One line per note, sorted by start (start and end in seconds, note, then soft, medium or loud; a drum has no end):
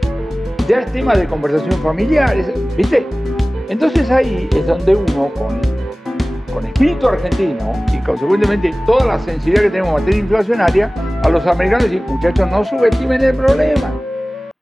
0.00 0.24 F#1 loud
0.00 1.95 C#3 medium
0.00 1.95 F#3 medium
0.00 1.95 G#3 medium
0.00 1.95 A3 medium
0.00 0.28 A3 medium
0.00 0.26 A3 medium
0.00 0.26 C#4 medium
0.00 14.51 E4 medium
0.00 0.29 E4 medium
0.00 0.26 E4 medium
0.00 0.29 G#4 medium
0.00 0.26 G#4 medium
0.00 kick loud
0.00 closed hi-hat medium
0.04 0.20 C#5 loud
0.18 0.48 A4 medium
0.30 0.52 F#1 medium
0.30 muted clean electric guitar stroke soft
0.30 closed hi-hat medium
0.44 0.56 A3 medium
0.44 0.55 E4 medium
0.44 0.55 G#4 medium
0.44 0.62 B4 medium
0.44 closed hi-hat medium
0.58 0.76 A3 medium
0.58 0.76 C#4 medium
0.58 0.76 E4 medium
0.58 0.76 G#4 medium
0.58 0.88 C#5 medium
0.58 muted clean electric guitar stroke soft
0.58 kick loud
0.58 snare loud
0.58 clap medium
0.73 0.85 A3 medium
0.73 0.86 E4 medium
0.73 0.86 A4 medium
0.86 1.08 A1 medium
0.86 muted clean electric guitar stroke soft
0.86 closed hi-hat medium
1.01 1.24 A3 medium
1.01 1.24 C#4 medium
1.01 1.24 E4 medium
1.01 1.24 G#4 loud
1.01 muted clean electric guitar stroke soft
1.01 closed hi-hat medium
1.15 1.36 E1 medium
1.15 muted clean electric guitar stroke soft
1.15 kick loud
1.15 closed hi-hat medium
1.29 1.41 A3 medium
1.29 1.42 E4 medium
1.29 1.42 G#4 loud
1.29 closed hi-hat soft
1.43 1.74 C#5 loud
1.43 muted clean electric guitar stroke soft
1.43 closed hi-hat medium
1.56 1.85 A3 medium
1.56 1.86 C#4 medium
1.56 1.86 E4 medium
1.56 1.86 F#4 medium
1.56 muted clean electric guitar stroke soft
1.56 closed hi-hat medium
1.71 1.92 F#1 medium
1.71 1.86 B4 loud
1.71 kick loud
1.71 snare loud
1.71 clap loud
1.85 1.92 C#5 loud
1.85 muted clean electric guitar stroke soft
1.99 2.41 A1 loud
1.99 6.72 C3 medium
1.99 6.72 G3 medium
1.99 6.72 A3 medium
1.99 2.66 B3 medium
1.99 2.13 C4 medium
1.99 2.66 C4 medium
1.99 2.67 E4 medium
1.99 2.67 G4 medium
1.99 2.13 G4 medium
1.99 6.72 B4 medium
1.99 2.12 B4 medium
1.99 2.30 C5 loud
1.99 closed hi-hat medium
2.13 muted clean electric guitar stroke medium
2.13 closed hi-hat soft
2.27 2.53 C4 medium
2.27 2.53 G4 medium
2.27 2.58 B4 loud
2.27 2.53 B4 medium
2.27 kick loud
2.27 closed hi-hat medium
2.55 2.76 A1 medium
2.55 3.12 G4 loud
2.55 muted clean electric guitar stroke soft
2.55 closed hi-hat medium
2.69 2.80 C4 medium
2.69 2.80 G4 medium
2.69 2.80 B4 medium
2.69 closed hi-hat medium
2.83 3.00 B3 medium
2.83 3.00 C4 medium
2.83 3.01 E4 medium
2.83 3.01 F#4 medium
2.83 muted clean electric guitar stroke soft
2.83 kick loud
2.83 snare loud
2.83 clap medium
2.97 3.10 C4 medium
2.97 3.11 G4 medium
2.97 3.11 C5 medium
3.11 3.32 A1 loud
3.11 3.56 G4 loud
3.11 muted clean electric guitar stroke soft
3.11 closed hi-hat medium
3.25 3.48 B3 medium
3.25 3.48 C4 medium
3.25 3.48 E4 medium
3.25 3.48 G4 medium
3.25 muted clean electric guitar stroke soft
3.25 closed hi-hat medium
3.39 3.60 B1 medium
3.39 muted clean electric guitar stroke soft
3.39 kick medium
3.39 closed hi-hat medium
3.54 3.67 C4 medium
3.54 3.67 G4 medium
3.54 3.70 A4 medium
3.54 3.67 B4 medium
3.68 3.96 B4 medium
3.68 muted clean electric guitar stroke soft
3.68 closed hi-hat medium
3.81 4.10 B3 medium
3.81 4.10 C4 medium
3.81 4.10 E4 medium
3.81 4.10 F#4 medium
3.81 muted clean electric guitar stroke soft
3.81 closed hi-hat medium
3.96 4.17 C2 medium
3.96 4.12 C5 loud
3.96 kick loud
3.96 snare loud
3.96 clap loud
4.10 4.24 C#5 medium
4.10 muted clean electric guitar stroke medium
4.24 4.45 G#1 loud
4.24 4.37 C4 medium
4.24 4.37 G4 medium
4.24 4.54 A4 medium
4.24 4.36 B4 medium
4.24 closed hi-hat medium
4.37 muted clean electric guitar stroke soft
4.37 closed hi-hat medium
4.51 4.73 A1 loud
4.51 4.74 B3 medium
4.51 4.77 C4 medium
4.51 4.75 C4 medium
4.51 4.75 E4 medium
4.51 4.75 F#4 medium
4.51 4.78 G4 medium
4.51 4.68 B4 loud
4.51 4.78 B4 medium
4.51 kick loud
4.51 closed hi-hat medium
4.66 4.82 C5 medium
4.66 closed hi-hat soft
4.79 5.01 A1 medium
4.79 5.10 C#5 loud
4.79 muted clean electric guitar stroke soft
4.79 closed hi-hat medium
4.94 5.05 C4 medium
4.94 5.04 G4 medium
4.94 5.04 B4 medium
4.94 closed hi-hat medium
5.07 5.25 B3 medium
5.07 5.25 C4 medium
5.07 5.25 E4 medium
5.07 5.25 G4 medium
5.07 5.22 B4 medium
5.07 kick loud
5.07 snare loud
5.07 clap loud
5.21 5.34 C4 medium
5.21 5.35 G4 medium
5.21 5.38 A4 medium
5.21 5.35 C5 medium
5.21 closed hi-hat soft
5.35 5.57 A1 loud
5.35 5.65 C#5 loud
5.35 muted clean electric guitar stroke soft
5.35 closed hi-hat medium
5.49 5.72 B3 medium
5.49 5.73 C4 medium
5.49 5.73 E4 medium
5.49 5.73 G4 loud
5.49 muted clean electric guitar stroke soft
5.49 closed hi-hat medium
5.63 5.85 B1 loud
5.63 5.92 C5 medium
5.63 muted clean electric guitar stroke soft
5.63 kick loud
5.63 closed hi-hat medium
5.77 5.90 C4 medium
5.77 5.91 G4 medium
5.77 5.91 B4 medium
5.77 closed hi-hat soft
5.91 muted clean electric guitar stroke soft
5.91 closed hi-hat medium
6.05 6.34 B3 medium
6.05 6.34 C4 medium
6.05 6.35 E4 medium
6.05 6.35 G4 loud
6.05 muted clean electric guitar stroke soft
6.05 closed hi-hat medium
6.20 6.41 G1 medium
6.20 kick loud
6.20 snare loud
6.20 clap loud
6.33 muted clean electric guitar stroke soft
6.33 closed hi-hat soft
6.47 6.69 F1 loud
6.47 6.61 C4 medium
6.47 6.61 G4 medium
6.47 6.60 B4 medium
6.47 6.64 B4 medium
6.47 closed hi-hat medium
6.61 6.76 A4 medium
6.61 muted clean electric guitar stroke medium
6.61 closed hi-hat soft
6.75 6.97 F#1 loud
6.75 10.93 C#3 medium
6.75 10.92 F#3 medium
6.75 10.93 G#3 medium
6.75 7.01 A3 medium
6.75 6.99 A3 medium
6.75 14.51 A3 medium
6.75 6.99 C#4 medium
6.75 7.01 E4 loud
6.75 6.99 E4 medium
6.75 7.02 G#4 medium
6.75 6.99 G#4 medium
6.75 7.06 C#5 loud
6.75 kick loud
6.75 closed hi-hat medium
7.04 7.25 F#1 medium
7.04 7.20 A4 medium
7.04 muted clean electric guitar stroke soft
7.04 closed hi-hat medium
7.17 7.29 A3 soft
7.17 7.29 E4 medium
7.17 7.28 G#4 medium
7.17 7.62 C#5 loud
7.17 closed hi-hat medium
7.31 7.49 A3 medium
7.31 7.49 C#4 medium
7.31 7.49 E4 medium
7.31 7.49 G#4 medium
7.31 muted clean electric guitar stroke soft
7.31 kick loud
7.31 snare loud
7.31 clap loud
7.45 7.58 A3 medium
7.45 7.59 E4 medium
7.45 7.59 A4 medium
7.60 7.81 A1 loud
7.60 7.75 E5 loud
7.60 muted clean electric guitar stroke soft
7.60 closed hi-hat medium
7.74 7.97 A3 medium
7.74 7.97 C#4 medium
7.74 7.97 E4 medium
7.74 7.97 G#4 medium
7.74 8.16 F#5 loud
7.74 muted clean electric guitar stroke soft
7.74 closed hi-hat medium
7.88 8.09 B1 medium
7.88 muted clean electric guitar stroke soft
7.88 kick loud
7.88 closed hi-hat medium
8.02 muted clean electric guitar stroke soft
8.02 closed hi-hat soft
8.17 8.32 A5 loud
8.17 closed hi-hat medium
8.29 8.58 A3 medium
8.29 8.59 C#4 medium
8.29 8.59 E4 medium
8.29 8.59 G#4 loud
8.29 8.46 B5 loud
8.29 muted clean electric guitar stroke soft
8.29 closed hi-hat medium
8.44 8.65 A1 loud
8.44 9.28 A5 loud
8.44 kick loud
8.44 snare loud
8.44 clap medium
8.58 muted clean electric guitar stroke soft
8.72 8.93 F1 medium
8.72 8.85 A3 medium
8.72 8.86 E4 medium
8.72 8.85 G#4 medium
8.72 closed hi-hat medium
8.86 muted clean electric guitar stroke medium
8.86 closed hi-hat soft
8.99 9.21 F#1 loud
8.99 9.23 A3 medium
8.99 9.26 A3 medium
8.99 9.23 C#4 medium
8.99 9.23 E4 medium
8.99 9.26 E4 medium
8.99 9.23 G#4 medium
8.99 9.26 G#4 medium
8.99 kick loud
8.99 closed hi-hat medium
9.28 9.49 F#1 loud
9.28 muted clean electric guitar stroke soft
9.28 closed hi-hat medium
9.42 9.53 A3 medium
9.42 9.53 E4 medium
9.42 9.53 G#4 medium
9.42 closed hi-hat medium
9.56 9.73 A3 medium
9.56 9.73 C#4 medium
9.56 9.73 E4 medium
9.56 9.73 A4 loud
9.56 muted clean electric guitar stroke soft
9.56 kick loud
9.56 snare loud
9.56 clap medium
9.70 9.83 A3 medium
9.70 9.83 E4 medium
9.70 9.84 A4 medium
9.84 10.05 A1 loud
9.84 muted clean electric guitar stroke soft
9.84 closed hi-hat medium
9.97 10.21 A3 loud
9.97 10.21 C#4 medium
9.97 10.21 E4 medium
9.97 10.21 G#4 loud
9.97 muted clean electric guitar stroke soft
9.97 closed hi-hat medium
10.12 10.33 E1 medium
10.12 muted clean electric guitar stroke soft
10.12 kick loud
10.12 closed hi-hat medium
10.26 10.39 A3 medium
10.26 10.39 E4 medium
10.26 10.39 G#4 medium
10.40 muted clean electric guitar stroke soft
10.40 closed hi-hat medium
10.53 10.82 A3 medium
10.53 10.83 C#4 medium
10.53 10.83 E4 medium
10.53 10.83 G#4 medium
10.53 muted clean electric guitar stroke soft
10.53 closed hi-hat medium
10.68 10.89 F#1 medium
10.68 10.95 F#5 loud
10.68 kick loud
10.68 snare loud
10.68 clap loud
10.82 muted clean electric guitar stroke medium
10.82 closed hi-hat soft
10.95 11.38 A1 loud
10.95 14.51 C3 medium
10.95 14.51 G3 medium
10.95 11.63 B3 medium
10.95 11.09 C4 medium
10.95 11.64 C4 medium
10.95 11.64 E4 medium
10.95 11.09 G4 medium
10.95 11.64 G4 medium
10.95 11.08 B4 loud
10.95 11.55 E5 loud
10.95 closed hi-hat medium
11.09 muted clean electric guitar stroke soft
11.09 closed hi-hat soft
11.23 11.50 C4 medium
11.23 11.50 G4 loud
11.23 11.50 B4 loud
11.23 kick loud
11.23 closed hi-hat medium
11.38 closed hi-hat soft
11.52 11.73 A1 loud
11.52 12.08 G5 loud
11.52 muted clean electric guitar stroke soft
11.52 closed hi-hat medium
11.65 11.77 C4 medium
11.65 11.77 G4 medium
11.65 11.77 B4 medium
11.65 closed hi-hat medium
11.80 11.97 B3 medium
11.80 11.97 C4 medium
11.80 11.98 E4 medium
11.80 11.98 A4 medium
11.80 kick loud
11.80 snare loud
11.80 clap medium
11.94 12.07 C4 medium
11.94 12.07 G4 medium
11.94 12.08 C5 medium
12.08 12.29 A1 loud
12.08 12.35 A5 loud
12.08 muted clean electric guitar stroke soft
12.08 closed hi-hat medium
12.22 12.45 B3 medium
12.22 12.45 C4 medium
12.22 12.45 E4 medium
12.22 12.46 F#4 medium
12.22 muted clean electric guitar stroke soft
12.22 closed hi-hat medium
12.36 12.57 B1 medium
12.36 12.63 F#5 loud
12.36 muted clean electric guitar stroke soft
12.36 kick loud
12.36 closed hi-hat medium
12.50 12.63 C4 medium
12.50 12.63 G4 medium
12.50 12.64 B4 medium
12.50 closed hi-hat soft
12.64 13.23 E5 loud
12.64 muted clean electric guitar stroke soft
12.64 closed hi-hat medium
12.78 13.07 B3 medium
12.78 13.07 C4 medium
12.78 13.07 E4 medium
12.78 13.07 G4 loud
12.78 muted clean electric guitar stroke soft
12.78 closed hi-hat medium
12.92 13.13 C2 medium
12.92 kick loud
12.92 snare loud
12.92 clap loud
13.06 muted clean electric guitar stroke soft
13.06 closed hi-hat soft
13.20 13.41 G#1 loud
13.20 13.34 C4 medium
13.20 13.34 G4 medium
13.20 13.33 B4 loud
13.20 13.51 C5 loud
13.20 closed hi-hat medium
13.34 muted clean electric guitar stroke medium
13.34 closed hi-hat soft
13.48 13.67 A1 loud
13.48 13.67 B3 medium
13.48 13.67 C4 medium
13.48 13.67 E4 loud
13.48 13.68 G4 medium
13.48 13.68 G4 loud
13.48 13.77 A4 loud
13.48 13.68 B4 loud
13.48 kick loud
13.48 snare loud
13.48 crash medium
13.75 13.96 A1 medium
13.75 13.95 B3 loud
13.75 13.95 C4 loud
13.75 13.96 C4 loud
13.75 13.96 E4 loud
13.75 13.96 G4 loud
13.75 13.96 B4 loud
13.75 14.35 C5 loud
13.75 kick loud
13.75 snare loud
14.33 14.51 C#5 loud